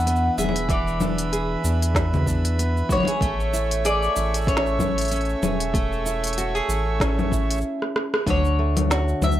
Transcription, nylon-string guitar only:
0.00 0.70 E3 medium
0.00 1.00 D4 medium
0.07 1.94 B3 medium
0.39 1.32 G#4 medium
0.70 3.21 E3 medium
1.01 1.63 D4 medium
1.32 2.89 G#4 medium
1.64 2.26 D4 medium
1.95 2.58 B3 medium
2.27 3.29 D4 medium
2.59 3.29 B3 medium
2.90 3.08 F#4 medium
3.08 3.29 G#4 medium
3.22 5.74 A3 medium
3.53 4.16 E4 medium
3.85 5.42 G#4 medium
4.16 4.79 E4 medium
4.48 5.11 C#4 medium
4.80 6.05 E4 medium
5.11 7.00 C#4 medium
5.43 6.37 G#4 medium
5.74 8.14 A3 medium
6.06 6.68 E4 medium
6.38 6.55 F#4 medium
6.55 7.64 G#4 medium
6.69 7.31 E4 medium
7.01 8.14 C#4 medium
7.32 8.13 E4 medium
8.27 9.39 D3 medium
8.59 9.39 A3 medium
8.90 9.39 F#4 medium

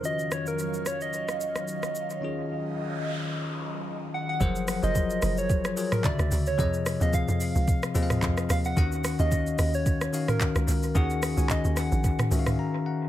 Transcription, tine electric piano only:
0.03 2.18 D#3 medium
0.03 2.18 C#4 medium
0.03 2.19 F4 medium
0.03 2.19 F#4 medium
2.21 4.36 D#3 medium
2.21 4.36 C#4 medium
2.21 4.37 F4 medium
2.21 4.38 G#4 medium
4.40 4.74 F3 medium
4.40 4.74 F#3 loud
4.40 4.74 G#4 medium
4.40 4.74 A#4 medium
4.40 4.74 C5 loud
4.82 5.58 F#3 medium
4.82 5.58 F4 medium
4.82 5.59 G#4 medium
4.82 5.59 A#4 medium
4.82 5.59 C5 medium
5.76 6.04 F#3 medium
5.76 6.04 F4 medium
5.76 6.04 G#4 medium
5.76 6.05 A#4 medium
5.76 6.05 C#5 medium
6.04 6.49 C#3 medium
6.04 6.49 D3 medium
6.04 6.49 F#4 medium
6.04 6.49 E5 medium
6.58 6.92 C3 medium
6.58 6.92 F3 medium
6.58 6.92 G#4 medium
6.58 6.93 D#5 loud
7.00 7.76 F3 medium
7.00 7.77 C4 medium
7.00 7.77 G#4 medium
7.00 7.77 F5 medium
7.94 8.61 F3 medium
7.94 8.62 C4 medium
7.94 8.62 G#4 medium
7.94 8.03 D#5 medium
8.03 8.65 F5 loud
8.76 9.10 D#3 loud
8.76 9.10 C#4 medium
8.76 9.10 F#4 medium
8.76 9.11 F#5 loud
9.19 9.95 D#3 medium
9.19 9.95 C#4 medium
9.19 9.95 F#4 medium
9.19 9.96 F5 medium
10.13 10.79 D#3 medium
10.13 10.80 C#4 medium
10.13 10.80 F#4 medium
10.13 10.80 F5 medium
10.94 11.28 D#3 medium
10.94 11.28 C#4 medium
10.94 11.29 F#4 medium
10.94 11.29 G#4 loud
11.37 12.13 D#3 medium
11.37 12.13 C#4 medium
11.37 12.13 F#4 medium
11.37 12.14 G#5 medium
12.31 12.98 D#3 medium
12.31 12.98 C#4 medium
12.31 12.98 F#4 medium
12.31 12.39 E5 medium
12.39 13.02 F5 medium
12.59 12.84 A#5 medium
12.86 13.09 F#5 medium

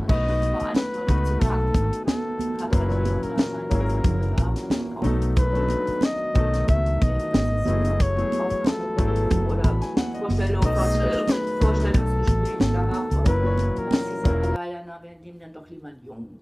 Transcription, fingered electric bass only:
0.09 0.52 B1 medium
0.61 muted fingered electric bass stroke soft
1.09 1.36 C#2 medium
1.42 1.69 B1 loud
1.75 1.89 G#1 medium
2.73 3.16 F#1 loud
3.24 muted fingered electric bass stroke soft
3.72 3.99 G#1 medium
4.04 4.32 F#1 loud
4.38 4.53 A#1 medium
5.04 5.74 B1 medium
5.88 muted fingered electric bass stroke soft
6.36 6.63 B1 medium
6.69 6.96 C#2 medium
7.02 7.16 B1 medium
7.34 7.62 G#1 medium
7.67 8.22 F#1 medium
8.51 muted fingered electric bass stroke soft
8.99 9.26 G#1 medium
9.31 9.59 F#1 medium
9.64 9.79 A1 medium
10.30 10.58 F#1 medium
10.63 11.05 B1 loud
11.14 muted fingered electric bass stroke soft
11.62 11.89 C#2 medium
11.95 12.22 B1 loud
12.28 12.43 A1 loud
12.61 12.88 G#1 medium
13.11 13.24 C#2 medium
13.26 13.69 F#1 loud
13.78 muted fingered electric bass stroke soft
14.25 14.53 E1 medium

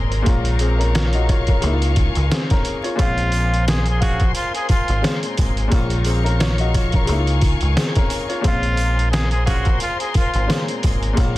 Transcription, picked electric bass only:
0.00 0.22 G#1 medium
0.27 1.59 A#1 loud
1.63 2.09 C#2 loud
2.17 2.29 C#2 medium
2.99 4.32 A#1 loud
4.89 5.02 G#1 medium
5.39 5.68 G#1 medium
5.72 7.04 A#1 loud
7.09 7.54 C#2 loud
7.62 7.75 C#2 medium
8.45 9.77 A#1 loud
10.35 10.47 G#1 medium
10.84 11.13 G#1 medium
11.18 11.37 A#1 loud

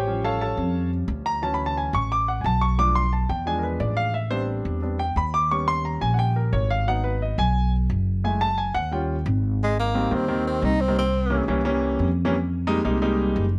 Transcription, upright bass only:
0.00 0.52 A1 medium
0.57 1.05 F2 medium
1.08 1.87 D2 medium
1.93 2.41 A1 medium
2.44 3.24 B1 medium
3.29 3.77 E2 medium
3.80 4.60 A1 loud
4.65 5.13 E2 medium
5.16 5.96 D#2 medium
6.01 6.49 A#1 medium
6.53 7.32 G#1 medium
7.38 7.86 B1 loud
7.90 8.69 F#1 loud
8.75 9.22 D#2 loud
9.26 10.05 G#1 loud
10.11 10.59 D#2 medium
10.62 11.42 C2 medium
11.48 11.96 C2 medium
11.99 12.79 F2 medium
12.85 13.33 C2 medium
13.36 13.59 F#1 loud

